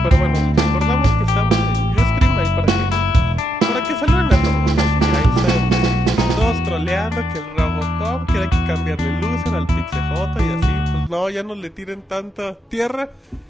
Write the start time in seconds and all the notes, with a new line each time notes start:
0.11 D2 C4, kick, closed hi-hat
0.34 snare, closed hi-hat
0.58 D4, snare, closed hi-hat
0.81 D4, closed hi-hat
1.04 A1, kick, snare, closed hi-hat
1.28 G4, closed hi-hat
1.51 G4, snare, closed hi-hat
1.74 closed hi-hat
1.98 A1 E4, kick, closed hi-hat
2.21 F#1 E4, kick, closed hi-hat
2.45 closed hi-hat
2.68 F#4, snare, closed hi-hat
2.92 E4, snare, closed hi-hat
3.15 E1, kick, closed hi-hat
3.38 D4, closed hi-hat
3.61 E4, snare, closed hi-hat
3.85 closed hi-hat
4.08 C2 E4, kick, closed hi-hat
4.31 D2 C4, kick, snare
4.43 snare
4.66 snare
4.78 D4, snare
5.01 D4, snare
5.13 snare
5.25 B1, kick
5.36 snare
5.48 F#4, snare
5.71 F#4, snare
5.83 snare
6.06 snare
6.18 B1 D#4, snare
6.29 snare
6.41 E2 F#4, kick, closed hi-hat
6.65 closed hi-hat
6.88 F#4, closed hi-hat
7.12 D4, closed hi-hat
7.35 closed hi-hat
7.58 E2 E4, kick, closed hi-hat
7.81 D4, closed hi-hat
8.05 closed hi-hat
8.28 E2 E4, kick, closed hi-hat
8.52 E2 F#4, kick, closed hi-hat
8.76 closed hi-hat
8.99 E2 D4, closed hi-hat
9.22 D4, closed hi-hat
9.45 E2, closed hi-hat
9.69 E2 E4, kick, closed hi-hat
9.92 D2 F#4, closed hi-hat
10.16 closed hi-hat
10.39 E3 D4, kick, closed hi-hat
10.62 D2 F#4, kick, closed hi-hat
10.86 closed hi-hat